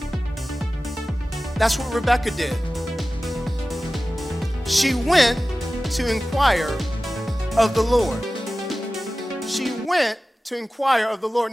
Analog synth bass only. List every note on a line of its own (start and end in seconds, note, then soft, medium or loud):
0.02 0.11 D1 medium
0.25 0.35 D2 medium
0.37 0.47 C2 loud
0.49 0.58 D2 medium
0.73 0.82 D2 medium
0.85 0.94 D2 loud
0.97 1.06 D2 medium
1.21 1.30 D1 medium
1.32 1.42 D2 medium
1.44 1.54 D1 medium
1.68 1.78 D2 medium
1.80 1.90 D2 loud
1.92 2.01 D2 medium
2.16 2.25 D2 medium
2.28 2.37 D2 loud
2.40 2.49 D2 medium
2.64 2.73 E2 medium
2.75 2.85 E2 loud
2.87 2.97 E2 medium
3.11 3.20 E1 medium
3.23 3.32 E2 medium
3.35 3.44 E1 medium
3.59 3.68 E2 medium
3.70 3.80 E2 loud
3.83 3.92 E1 loud
4.06 4.16 E2 medium
4.18 4.28 D2 loud
4.30 4.39 E2 medium
4.54 4.63 E2 medium
4.66 4.75 E2 medium
4.78 4.87 E2 medium
5.02 5.11 E1 medium
5.13 5.23 E2 loud
5.25 5.35 E1 medium
5.49 5.58 E2 medium
5.61 5.71 E2 loud
5.73 5.82 E1 medium
5.97 6.06 E2 medium
6.08 6.18 D2 loud
6.21 6.30 E2 medium
6.44 6.54 A1 medium
6.56 6.66 A1 medium
6.68 6.78 A1 medium
6.92 7.01 A2 medium
7.04 7.13 A1 loud
7.16 7.25 A2 medium
7.40 7.49 A1 medium
7.51 7.61 A1 loud
7.63 7.73 A2 medium
7.87 7.97 A1 medium
7.99 8.09 G1 loud
8.11 8.20 A1 medium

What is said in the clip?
That's what Rebecca did. She went to inquire of the Lord. She went to inquire of the Lord.